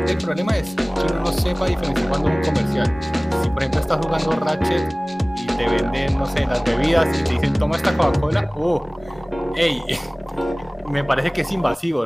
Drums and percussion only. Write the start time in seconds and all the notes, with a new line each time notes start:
0.08 shekere
0.20 closed hi-hat, shekere
0.37 shekere
0.49 kick, cross-stick, closed hi-hat
0.67 closed hi-hat, shekere
0.79 snare, closed hi-hat, shekere
0.96 closed hi-hat, shekere
1.08 closed hi-hat
1.25 shekere
1.37 kick, closed hi-hat, shekere
1.55 shekere
1.67 kick, snare, closed hi-hat
1.84 cross-stick, shekere
1.96 snare, closed hi-hat, shekere
2.14 cross-stick, closed hi-hat, shekere
2.44 cross-stick, shekere
2.55 closed hi-hat, shekere
2.71 shekere
2.85 kick, closed hi-hat
3.02 closed hi-hat, shekere
3.08 closed hi-hat
3.14 snare, closed hi-hat, shekere
3.23 closed hi-hat
3.31 closed hi-hat, shekere
3.44 kick, closed hi-hat
3.60 shekere
3.73 kick, closed hi-hat, shekere
3.89 shekere
4.03 closed hi-hat
4.19 shekere
4.31 snare, closed hi-hat, shekere
4.48 closed hi-hat, shekere
4.78 shekere
4.89 closed hi-hat, shekere
5.08 shekere
5.20 kick, cross-stick, closed hi-hat
5.37 closed hi-hat, shekere
5.49 snare, closed hi-hat, shekere
5.68 shekere
5.79 closed hi-hat
5.96 shekere
6.08 kick, closed hi-hat, shekere
6.25 shekere
6.37 kick, snare, closed hi-hat
6.55 cross-stick, closed hi-hat, shekere
6.67 snare, closed hi-hat, shekere
6.84 cross-stick, closed hi-hat, shekere
7.13 cross-stick, shekere
7.26 closed hi-hat, shekere
7.44 shekere
7.55 kick, closed hi-hat
7.73 closed hi-hat, shekere
7.85 snare, closed hi-hat, shekere
8.02 kick, snare, closed hi-hat, shekere
8.14 kick, closed hi-hat, mid tom
8.31 mid tom, shekere
8.43 closed hi-hat
8.73 closed hi-hat
9.02 closed hi-hat
9.20 closed hi-hat
9.61 closed hi-hat
9.90 closed hi-hat
10.08 closed hi-hat
10.20 closed hi-hat
10.37 closed hi-hat
10.50 closed hi-hat
10.79 closed hi-hat
11.08 closed hi-hat
11.37 closed hi-hat
11.55 closed hi-hat